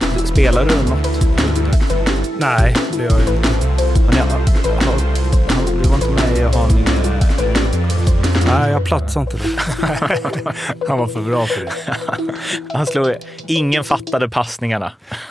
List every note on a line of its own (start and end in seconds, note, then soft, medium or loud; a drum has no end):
0.00 0.34 E1 loud
0.00 3.06 E4 medium
0.00 0.08 E4 medium
0.00 0.32 B4 medium
0.00 3.06 E5 medium
0.00 snare loud
0.00 closed hi-hat loud
0.00 ride medium
0.10 cabasa soft
0.18 0.28 E4 medium
0.18 closed hi-hat medium
0.18 cabasa medium
0.35 0.51 E1 loud
0.35 0.42 E4 medium
0.35 8.54 A4 medium
0.35 kick loud
0.35 closed hi-hat loud
0.35 ride medium
0.44 snare soft
0.44 cabasa soft
0.53 0.86 G1 loud
0.53 0.59 B4 loud
0.53 closed hi-hat medium
0.53 cabasa medium
0.70 0.76 E5 loud
0.70 snare loud
0.70 closed hi-hat loud
0.70 ride medium
0.78 cabasa soft
0.87 1.37 D2 loud
0.87 closed hi-hat medium
0.87 cabasa medium
1.04 1.10 B4 medium
1.04 closed hi-hat medium
1.04 ride medium
1.13 cabasa soft
1.21 1.31 E4 loud
1.21 kick loud
1.21 closed hi-hat medium
1.21 cabasa medium
1.38 1.71 D2 loud
1.38 snare loud
1.38 closed hi-hat loud
1.38 ride medium
1.47 cabasa soft
1.56 1.65 E4 medium
1.56 closed hi-hat medium
1.56 cabasa medium
1.73 1.79 E5 medium
1.73 kick loud
1.73 closed hi-hat medium
1.73 ride medium
1.81 snare soft
1.81 cabasa soft
1.90 2.23 G1 loud
1.90 1.96 B4 loud
1.90 closed hi-hat medium
1.90 cabasa medium
2.07 2.16 G4 medium
2.07 snare loud
2.07 closed hi-hat medium
2.07 ride medium
2.16 cabasa soft
2.24 closed hi-hat medium
2.24 cabasa medium
2.41 closed hi-hat medium
2.41 ride medium
2.50 cabasa soft
2.58 2.62 G4 medium
2.58 kick loud
2.58 closed hi-hat medium
2.58 cabasa medium
2.76 2.82 B4 medium
2.76 snare loud
2.76 closed hi-hat loud
2.76 ride medium
2.84 cabasa soft
2.93 2.99 E4 medium
2.93 closed hi-hat medium
2.93 cabasa medium
3.10 3.26 F1 medium
3.10 3.16 E4 medium
3.10 8.55 F4 medium
3.10 5.81 C5 medium
3.10 kick loud
3.10 closed hi-hat medium
3.10 ride medium
3.18 snare soft
3.18 cabasa soft
3.27 3.60 A1 loud
3.27 3.33 B4 loud
3.27 closed hi-hat medium
3.27 cabasa medium
3.44 3.50 E5 loud
3.44 snare loud
3.44 closed hi-hat medium
3.44 ride medium
3.53 cabasa soft
3.61 4.11 C2 loud
3.61 closed hi-hat medium
3.61 cabasa medium
3.78 3.85 C5 medium
3.78 closed hi-hat medium
3.78 ride medium
3.87 cabasa soft
3.95 4.05 E4 loud
3.95 kick loud
3.95 closed hi-hat medium
3.95 cabasa medium
4.13 4.46 C2 loud
4.13 snare loud
4.13 closed hi-hat medium
4.13 ride medium
4.21 cabasa soft
4.30 4.39 F4 medium
4.30 closed hi-hat medium
4.30 cabasa medium
4.47 4.53 E5 medium
4.47 kick loud
4.47 closed hi-hat medium
4.47 ride medium
4.55 snare soft
4.55 cabasa soft
4.64 4.97 A1 loud
4.64 4.70 B4 loud
4.64 closed hi-hat medium
4.64 cabasa medium
4.81 4.91 G4 medium
4.81 snare loud
4.81 closed hi-hat medium
4.81 ride medium
4.90 cabasa soft
4.98 5.48 C2 loud
4.98 closed hi-hat medium
4.98 cabasa medium
5.15 closed hi-hat medium
5.15 ride medium
5.24 cabasa soft
5.33 5.36 C5 loud
5.33 kick loud
5.33 closed hi-hat medium
5.33 cabasa medium
5.50 5.83 F1 loud
5.50 5.56 F4 medium
5.50 snare loud
5.50 closed hi-hat medium
5.50 ride medium
5.58 cabasa soft
5.67 5.76 F4 medium
5.67 closed hi-hat medium
5.67 cabasa medium
5.84 6.00 F1 loud
5.84 5.90 E4 medium
5.84 8.56 D5 medium
5.84 kick loud
5.84 closed hi-hat medium
5.84 ride medium
5.93 snare soft
5.93 cabasa soft
6.01 6.34 A1 loud
6.01 6.07 B4 loud
6.01 closed hi-hat medium
6.01 cabasa medium
6.18 6.25 E5 loud
6.18 snare loud
6.18 closed hi-hat medium
6.18 ride medium
6.27 cabasa soft
6.36 6.86 C2 loud
6.36 closed hi-hat medium
6.36 cabasa medium
6.53 6.59 C5 medium
6.53 closed hi-hat medium
6.53 ride medium
6.61 cabasa soft
6.70 6.79 E4 loud
6.70 kick loud
6.70 closed hi-hat medium
6.70 cabasa medium
6.87 7.20 C2 loud
6.87 snare loud
6.87 closed hi-hat loud
6.87 ride medium
6.96 cabasa soft
7.04 7.13 F4 medium
7.04 closed hi-hat medium
7.04 cabasa medium
7.21 7.28 E5 medium
7.21 kick loud
7.21 closed hi-hat loud
7.21 ride medium
7.30 snare soft
7.30 cabasa soft
7.38 7.71 A1 loud
7.38 7.45 B4 loud
7.38 closed hi-hat medium
7.38 cabasa medium
7.56 7.65 G4 medium
7.56 snare loud
7.56 closed hi-hat loud
7.56 ride medium
7.64 cabasa soft
7.73 8.57 F2 loud
7.73 closed hi-hat medium
7.73 cabasa medium
7.90 closed hi-hat loud
7.90 ride medium
7.98 cabasa soft
8.07 8.11 C5 loud
8.07 kick loud
8.07 closed hi-hat medium
8.07 cabasa medium
8.24 8.30 F4 medium
8.24 snare medium
8.24 closed hi-hat medium
8.24 ride medium
8.33 snare medium
8.33 cabasa soft
8.41 8.51 F4 medium
8.41 closed hi-hat medium
8.41 cabasa medium
8.47 snare loud
8.58 8.65 E4 medium
8.58 14.03 E4 medium
8.58 14.03 B4 medium
8.58 14.03 E5 medium
8.58 closed hi-hat medium
8.58 sub drop medium
8.75 8.82 B4 loud
8.75 closed hi-hat medium
8.93 8.99 E5 loud
8.93 closed hi-hat medium
9.10 closed hi-hat medium
9.27 9.33 B4 medium
9.27 closed hi-hat medium
9.44 9.54 E4 loud
9.44 closed hi-hat medium
9.61 closed hi-hat medium
9.78 9.88 E4 medium
9.78 closed hi-hat medium
9.96 10.02 E5 medium
9.96 closed hi-hat medium
10.13 10.19 B4 loud
10.13 closed hi-hat medium
10.30 10.39 G4 medium
10.30 closed hi-hat medium
10.47 closed hi-hat medium
10.64 closed hi-hat medium
10.81 10.85 B4 loud
10.81 closed hi-hat medium
10.98 11.05 E4 medium
10.98 closed hi-hat medium
11.16 11.25 E4 medium
11.16 closed hi-hat medium
11.33 11.39 E4 medium
11.33 closed hi-hat medium
11.50 11.56 B4 loud
11.50 closed hi-hat medium
11.67 11.73 E5 loud
11.67 closed hi-hat medium
11.84 closed hi-hat medium
12.01 12.07 B4 medium
12.01 closed hi-hat medium
12.18 12.28 E4 loud
12.18 closed hi-hat medium
12.36 closed hi-hat medium
12.53 12.62 E4 medium
12.53 closed hi-hat medium
12.70 12.76 E5 medium
12.70 closed hi-hat medium
12.87 12.93 B4 loud
12.87 closed hi-hat medium
13.04 13.13 G4 medium
13.04 closed hi-hat medium
13.21 closed hi-hat medium
13.38 closed hi-hat medium
13.56 13.59 B4 loud
13.56 closed hi-hat medium
13.73 13.79 E4 medium
13.73 closed hi-hat medium
13.90 13.99 E4 medium
13.90 closed hi-hat medium
14.07 14.13 E4 medium
14.07 14.22 F4 medium
14.07 14.22 C5 medium
14.07 14.22 G5 medium
14.07 closed hi-hat medium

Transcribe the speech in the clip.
Spelar du något överhuvudtaget? Nej, det gör jag inte. Har ni, har, han, du var inte med i Haninge Anchors någonting? Nej, jag platsade inte där. han var för bra för det. han slog... Ingen fattade passningarna.